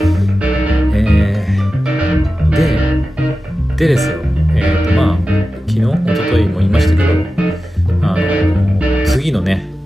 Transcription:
0.02 fingered electric bass F2, muted clean electric guitar stroke
0.14 fingered electric bass G2, muted clean electric guitar stroke
0.28 muted clean electric guitar stroke
0.41 fingered electric bass B1, clean electric guitar D#4 A4 D5
0.53 clean electric guitar D#4 A4 D5
0.66 fingered electric bass C2, clean electric guitar D#4 A#4 D5
0.80 muted clean electric guitar stroke
0.93 muted clean electric guitar stroke
1.06 fingered electric bass D#2, clean electric guitar D#4 A#4 D#5
1.21 muted clean electric guitar stroke
1.34 muted clean electric guitar stroke
1.48 fingered electric bass G2
1.60 muted clean electric guitar stroke
1.73 fingered electric bass C3, muted clean electric guitar stroke
1.86 clean electric guitar D#4 A#4 D5
1.99 clean electric guitar D#4 A#4 D5
2.13 fingered electric bass C2, muted clean electric guitar stroke
2.26 muted clean electric guitar stroke
2.38 fingered electric bass D#2, muted clean electric guitar stroke
2.52 fingered electric bass A#1, clean electric guitar D#4 A#4 D5
2.65 fingered electric bass B1, clean electric guitar D#4 A#4 D5
2.76 fingered electric bass C2, clean electric guitar D#4 A#4 D5
2.90 muted clean electric guitar stroke
3.03 muted clean electric guitar stroke
3.17 fingered electric bass C3, clean electric guitar D#4 A#4 D#5
3.30 muted clean electric guitar stroke
3.44 muted clean electric guitar stroke
3.58 fingered electric bass C2
3.70 muted clean electric guitar stroke
3.82 fingered electric bass C3, muted clean electric guitar stroke
3.96 clean electric guitar D#4 A#4 D5
4.11 muted clean electric guitar stroke
4.23 fingered electric bass C2, muted clean electric guitar stroke
4.36 fingered electric bass D#2, muted clean electric guitar stroke
4.49 muted clean electric guitar stroke
4.61 fingered electric bass E1, clean electric guitar D#4 A#4 D5
4.74 clean electric guitar D#4 A#4 D5
4.87 fingered electric bass F2, clean electric guitar D#4 A4 D5
5.00 muted clean electric guitar stroke
5.13 muted clean electric guitar stroke
5.27 fingered electric bass G2, clean electric guitar D#4 A4 D#5
5.40 muted clean electric guitar stroke
5.53 muted clean electric guitar stroke
5.67 fingered electric bass A2
5.80 muted clean electric guitar stroke
5.93 fingered electric bass F3, muted clean electric guitar stroke
6.07 clean electric guitar D#4 A4 D5
6.20 clean electric guitar D#4 A4 D5
6.33 fingered electric bass F2, muted clean electric guitar stroke
6.47 muted clean electric guitar stroke
6.59 fingered electric bass G2, muted clean electric guitar stroke
6.72 fingered electric bass D#2, clean electric guitar D#4 A4 D5
6.85 fingered electric bass E2, muted clean electric guitar stroke
6.98 fingered electric bass F2, clean electric guitar D#4 A4 D5
7.12 muted clean electric guitar stroke
7.25 muted clean electric guitar stroke
7.38 fingered electric bass F3, clean electric guitar D#4 A4 D#5
7.50 muted clean electric guitar stroke
7.63 muted clean electric guitar stroke
7.76 fingered electric bass F2
7.90 muted clean electric guitar stroke
8.02 fingered electric bass F3, muted clean electric guitar stroke
8.16 clean electric guitar D#4 A4 D5
8.28 clean electric guitar D#4 A4 D5
8.41 fingered electric bass F2, muted clean electric guitar stroke
8.54 fingered electric bass G2, muted clean electric guitar stroke
8.68 muted clean electric guitar stroke
8.80 fingered electric bass B1, clean electric guitar D#4 A4 D5
8.95 clean electric guitar D#4 A4 D5
9.07 fingered electric bass C2, clean electric guitar D#4 A#4 D5

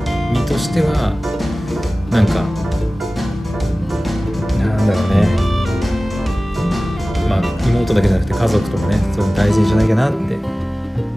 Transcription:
0.06 fingered electric bass F2, clean electric guitar G2 D3, tenor saxophone F4, kick, closed hi-hat
0.35 fingered electric bass D2, honky-tonk piano F4 A4 B4 D5, tenor saxophone G4, closed hi-hat
0.50 fingered electric bass B1, clean electric guitar G2 E3, tenor saxophone F4, kick, snare, closed hi-hat
0.78 fingered electric bass F1, clean electric guitar G2 E3, honky-tonk piano B4 D5, closed hi-hat
0.88 honky-tonk piano F4 A4 B4 D5
0.94 fingered electric bass G1, clean electric guitar G2 D3, kick, closed hi-hat
1.23 fingered electric bass B1, honky-tonk piano F4 A4 B4 D5, closed hi-hat
1.39 fingered electric bass D2, clean electric guitar G2 E3, snare, closed hi-hat
1.67 fingered electric bass E2, clean electric guitar G2 E3, honky-tonk piano B4 D5, closed hi-hat
1.76 honky-tonk piano F4 A4 B4 D5
1.83 fingered electric bass F2, clean electric guitar G2 D3, kick, closed hi-hat
2.11 fingered electric bass E2, honky-tonk piano F4 A4 B4 D5, closed hi-hat
2.27 fingered electric bass D2, clean electric guitar G2 E3, kick, snare, closed hi-hat
2.56 fingered electric bass D2, clean electric guitar G2 E3, honky-tonk piano B4 E5, closed hi-hat
2.64 honky-tonk piano F4 A4 B4 D5
2.71 fingered electric bass G1, clean electric guitar G2 D3, kick, closed hi-hat
2.99 fingered electric bass G1, honky-tonk piano F4 A4 B4 F5, closed hi-hat
3.15 fingered electric bass C2, clean electric guitar G2 E3, snare, closed hi-hat
3.44 fingered electric bass D2, clean electric guitar G2 E3, honky-tonk piano B4 D5, closed hi-hat
3.53 honky-tonk piano F4 A4 B4 D5
3.60 fingered electric bass F2, clean electric guitar G2 D3, kick, closed hi-hat
3.88 fingered electric bass D2, honky-tonk piano F4 A4 B4 D5, closed hi-hat
4.04 fingered electric bass B1, clean electric guitar G2 E3, kick, snare, closed hi-hat
4.32 fingered electric bass B1, clean electric guitar G2 E3, honky-tonk piano B4 D5, closed hi-hat
4.42 honky-tonk piano F4 A4 B4 D5
4.48 fingered electric bass C2, clean electric guitar C3 G3, kick, closed hi-hat
4.76 fingered electric bass E2, honky-tonk piano E4 G4 A#4 D5, closed hi-hat
4.90 fingered electric bass G2, clean electric guitar C3 A3, tenor saxophone C#5, closed hi-hat
4.95 tenor saxophone D5, snare
5.22 fingered electric bass A2, clean electric guitar C3 A3, honky-tonk piano A#4 D5, tenor saxophone C5, closed hi-hat
5.30 honky-tonk piano E4 G4 A#4 E5
5.37 fingered electric bass A#2, clean electric guitar C3 G3, tenor saxophone D5, kick, closed hi-hat
5.65 fingered electric bass A2, honky-tonk piano E4 G4 A#4 E5, tenor saxophone A#4, closed hi-hat
5.81 fingered electric bass G2, clean electric guitar C3 A3, tenor saxophone C5, kick, snare, closed hi-hat
6.10 fingered electric bass F#1, clean electric guitar C3 A3, honky-tonk piano A#4 D5, closed hi-hat
6.19 honky-tonk piano E4 G4 A#4 D5
6.26 fingered electric bass G1, clean electric guitar G2 D3, tenor saxophone G4, kick, closed hi-hat
6.54 fingered electric bass G1, honky-tonk piano D4 F4 A4 B4, closed hi-hat
6.70 fingered electric bass C2, clean electric guitar G2 E3, snare, closed hi-hat
6.97 fingered electric bass D2, clean electric guitar G2 E3, tenor saxophone F4, honky-tonk piano A4 B4, closed hi-hat
7.07 honky-tonk piano D4 F4 A4 B4
7.14 fingered electric bass F2, clean electric guitar G2 D3, tenor saxophone F4, kick, closed hi-hat
7.42 fingered electric bass D2, honky-tonk piano D4 F4 A4 B4, tenor saxophone G4, closed hi-hat
7.58 fingered electric bass B1, clean electric guitar G2 E3, tenor saxophone F4, kick, snare, closed hi-hat
7.86 fingered electric bass F1, clean electric guitar G2 E3, honky-tonk piano A4 B4, closed hi-hat
7.95 honky-tonk piano D4 F4 A4 B4
8.02 fingered electric bass G1, clean electric guitar G2 D3, kick, closed hi-hat
8.31 fingered electric bass B1, honky-tonk piano D4 F4 A4 B4, closed hi-hat
8.47 fingered electric bass D2, clean electric guitar G2 E3, snare, closed hi-hat
8.75 fingered electric bass E2, clean electric guitar G2 E3, honky-tonk piano A4 B4, closed hi-hat
8.83 honky-tonk piano D4 F4 A4 B4
8.92 fingered electric bass F2, clean electric guitar G2 D3, kick, closed hi-hat
9.19 fingered electric bass E2, honky-tonk piano D4 F4 A4 B4, closed hi-hat
9.36 fingered electric bass D2, clean electric guitar G2 E3, kick, snare, closed hi-hat
9.63 fingered electric bass D2, clean electric guitar G2 E3, honky-tonk piano A4 B4, closed hi-hat
9.71 honky-tonk piano D4 F4 A4 B4
9.80 fingered electric bass G1, clean electric guitar G2 D3, kick, closed hi-hat

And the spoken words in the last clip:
身としてはなんかなんだろうね。まあ妹だけじゃなくて家族とかねそういうの大事にしなきゃなって